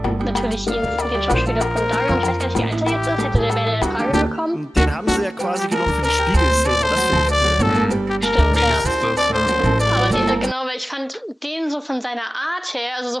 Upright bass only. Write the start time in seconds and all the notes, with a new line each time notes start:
0.04 G1
0.83 D2
1.30 A#1
2.09 F2
2.56 A1
3.34 A2
3.82 D2
4.13 D2
4.77 D2
5.08 D2
5.86 D2
6.34 D2
7.12 D2
7.58 G1
8.38 D2
8.84 D2
9.64 A1
10.10 G1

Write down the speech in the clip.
natürlich ihn, den Schauspieler von da genommen. Ich weiß gar nicht, wie alt er jetzt ist. Hätte der, wäre der in Frage gekommen? Den haben sie ja quasi genommen für die Spiegelszene. Das finde ich cool. Hm, Stimmt, ja. wenigstens das, ja. Aber die, äh, genau, weil ich fand den so von seiner Art her, also so